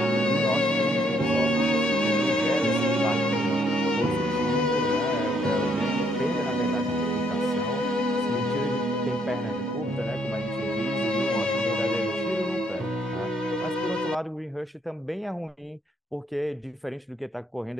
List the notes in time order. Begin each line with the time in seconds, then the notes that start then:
Already playing: D#2 A#2 G#3 C#4 D#4 F#4 A#4 C#5
0.00 F#4
0.16 B3 C#4
0.34 A#4
0.49 F#3 A#3 C#4
0.69 D#4
0.85 C#4
1.03 A#4
1.19 D#2 A#3 C#4 F#4 A#4 C#5
1.38 F#4
1.54 C#4 D#4
1.74 A#4
1.89 G#3 C#4 D#4
2.09 D#4
2.26 F#3 C#4
2.45 A#4
2.60 A#2 A#3 C#4
2.79 F#4
2.96 G#3 C#4
3.14 A#4
3.30 C#4 A#4
3.50 D#4
3.66 C#4 A#4
3.85 A#4
4.00 D#2 F#3 B3 B4 D#5
4.19 F#4
4.36 D#3 B3
4.55 B4
4.72 D#3 B3 D#4
4.90 C#4
5.08 B3
5.27 B4
5.43 D#2 G#3 C#4 B4
5.63 F#4
5.78 B3 A#4
5.99 B4
6.14 F#3 B3 B4
6.35 C#4
6.52 F#3 B3
6.69 B4
6.88 E2 G#3 B3 G#4 B4
7.06 G#4
7.25 B3
7.43 B4
7.62 B3
7.81 C#4
8.00 B3
8.18 B4
8.35 B2
8.54 G#4
8.74 B3
8.94 B4
9.12 B3
9.31 C#4
9.49 B3
9.68 B4
9.86 C#2 G#3 E4 G#4 C#5
10.25 E4
10.62 G#4
10.97 E4
11.36 G#2
11.72 E4
12.08 G#4
12.44 E4
12.77 B1 F#3 D#4 F#4 B4
13.15 F#4
13.52 B4
13.87 F#4